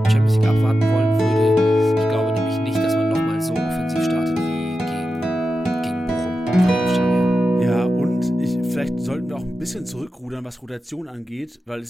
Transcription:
X:1
M:4/4
L:1/8
Q:"Swing 16ths" 1/4=71
K:Bmix
V:1 name="Steel-string acoustic guitar"
A,, C E A C E C E | E, B, E G B, E B, E | [B,,F,B,DB]8 |]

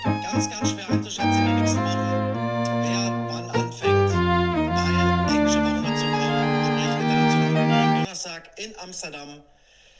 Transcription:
X:1
M:2/4
L:1/16
Q:1/4=105
K:Eb
V:1 name="Violin"
a4 z4 | g2 f e c4 | d6 z2 | b2 g2 f3 e |
f4 d4 | b2 a f g3 f | g4 e f g2 |]
V:2 name="Violin"
E2 E2 E2 E2 | E4 F4 | F6 z2 | B2 G2 F3 E |
F4 D4 | A8 | G4 G4 |]
V:3 name="Viola"
C2 C2 C2 C2 | B,4 C4 | B,6 z2 | B2 G2 F3 E |
F4 D4 | B,8 | B,4 B,4 |]
V:4 name="Cello" clef=bass
A,,2 A,,2 A,,2 A,,2 | G,,4 A,,4 | B,,6 z2 | B,,2 G,,2 F,,3 E,, |
F,,4 D,,4 | D,8 | E,8 |]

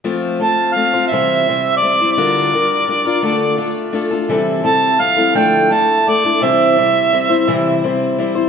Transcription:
X:1
M:6/8
L:1/16
Q:3/8=56
K:F
V:1 name="Harmonica"
z2 a2 f2 e4 d2 | d8- d2 z2 | z2 a2 f2 g2 a2 d2 | e8 z4 |]
V:2 name="Steel-string acoustic guitar"
[F,A,CFc]2 [A,CFc]2 [A,CFc] [CFc] [C,E,G,CEc]2 [G,CEc]2 [G,CEc] [G,CEc] | [D,G,DFB]2 [G,DFB]2 [G,DFB] [DFB] [D,A,DFA]2 [A,DFA]2 [A,DFA] [DFA] | [C,E,G,CEA]2 [G,CEA]2 [G,CEA] [G,CEA] [D,F,A,DEA]2 [A,DEA]2 [A,DEA] [A,DEA] | [C,E,G,CEc]2 [G,CEc]2 [G,CEc] [G,CEc] [C,E,G,CEc]2 [G,CEc]2 [G,CEc] [G,CEc] |]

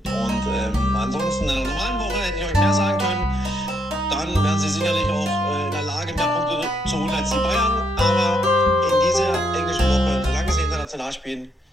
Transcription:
X:1
M:4/4
L:1/8
Q:1/4=132
K:Cm
V:1 name="Muted trumpet"
z8 | z8 | z8 | z8 |
[K:Fdor] z3 =B2 c2 c | G F4 z3 |]
V:2 name="Cuban tres"
C E2 G2 c2 F- | F =B2 D2 =B,2 E | C E2 G2 c2 F- | F =B2 D2 =B,2 E |
[K:Fdor] C G2 C2 G2 c- | c A2 C2 F A2 |]
V:3 name="Upright bass" clef=bass
C,,3 C,,3 G,,,2- | G,,,3 G,,3 C,,2- | C,,3 G,,3 G,,2- | G,,3 =B,,3 C,,2- |
[K:Fdor] C,,3 G,,3 F,,2- | F,,3 C,,2 C,, D,,2 |]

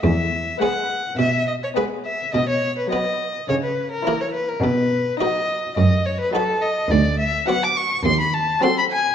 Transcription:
X:1
M:4/4
L:1/16
Q:1/4=105
K:Bmix
V:1 name="Violin"
e4 f4 e2 d c B2 e2 | d c2 B d4 c B2 ^A2 c B A | B4 d4 d2 c B A2 d2 | [K:Bdor] d2 e2 f d' c'2 ^b =b a2 ^b =b g2 |]
V:2 name="Violin section"
z4 B4 z4 B4 | z4 B4 z4 ^A4 | z4 F4 z4 F4 | [K:Bdor] z4 F4 z4 F4 |]
V:3 name="Harpsichord"
E,,4 [G,B,B]4 B,,4 [G,B,B]4 | B,,4 [B,B]4 C,4 [^A,E^A]4 | B,,4 [DFB]4 F,,4 [DFB]4 | [K:Bdor] D,,4 [DFB]4 ^D,,4 [^B,FA]4 |]
V:4 name="Violin section"
z4 B,4 z4 B,4 | z4 B,4 z4 E4 | z4 D4 z4 D4 | [K:Bdor] z4 B,4 z4 ^B,4 |]
V:5 name="Viola section" clef=bass
z4 G,4 z4 G,4 | z4 F,4 z4 E,4 | z4 F,4 z4 F,4 | [K:Bdor] z4 F,4 z4 F,4 |]
V:6 name="Cello section" clef=bass
E,,4 z4 B,,4 z4 | B,,4 z4 C,4 z4 | B,,4 z4 F,,4 z4 | [K:Bdor] D,,4 z4 ^D,,4 z4 |]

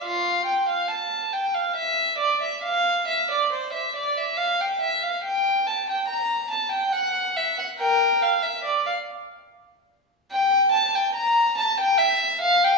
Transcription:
X:1
M:3/4
L:1/16
Q:1/4=70
K:F
V:1 name="Violin"
[Ff]2 g f a2 g f e2 d e | f2 e d c e d e f g e f | g2 a g b2 a g _g2 e g | [Bg]2 f e d f z6 |
[K:Gdor] g2 a g b2 a g e2 f g |]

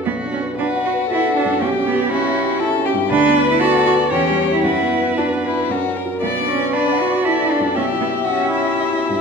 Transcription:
X:1
M:3/4
L:1/16
Q:1/4=117
K:Bm
V:1 name="Viola"
F4 B4 A4 | G4 F4 E2 G2 | B4 d4 c4 | B8 ^A2 z2 |
d4 d8 | e4 e8 |]
V:2 name="Violin"
z4 F8 | G4 E4 A2 G2 | B4 A4 G4 | F4 D2 E2 F2 ^A2 |
d4 B4 A4 | G4 F2 E6 |]
V:3 name="Grand piano"
(3B,,,2 D2 B2 (3d2 f2 B2 (3F2 D2 F,,2 | (3B,,,2 C2 G2 (3c2 e2 G2 (3E2 C2 G,,2 | (3D,,2 B,2 B2 (3F2 f2 B2 (3E,,2 G,2 [Gc]2 | (3F,,2 B,2 B2 (3F2 f2 B2 (3F,,2 C2 [F^A]2 |
(3B,,,2 D2 B2 (3d2 f2 B2 (3F2 D2 F,,2 | (3B,,,2 E2 e2 (3G2 g2 e2 (3G2 E2 G,,2 |]
V:4 name="Cello"
B,2 C2 D2 F2 E2 D2 | C2 B,2 C6 z2 | D3 E F2 F2 C3 E | E4 D4 z4 |
B,2 C2 D2 F2 E2 D2 | C2 B,2 C6 z2 |]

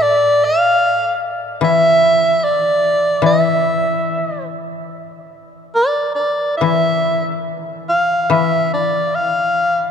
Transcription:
X:1
M:4/4
L:1/8
Q:1/4=73
K:none
V:1 name="Soprano saxophone"
d f2 z e2 d2 | e3 z3 d d | e2 z f e d f2 |]
V:2 name="Koto" clef=bass
A,,2 z2 E,4 | E,6 z2 | E,4 E,4 |]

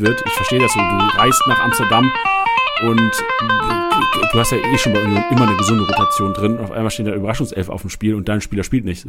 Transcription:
X:1
M:7/8
L:1/16
Q:1/4=144
K:Dm
V:1 name="Clean electric guitar"
c2 B c d c A F2 A c d e d | c2 B c d c B G2 B c d e d | c2 B c d c A F2 A c d e d | c2 B c d c A F2 A c d e d |
[dfad']12- [dfad']2- | [dfad']12- [dfad']2 |]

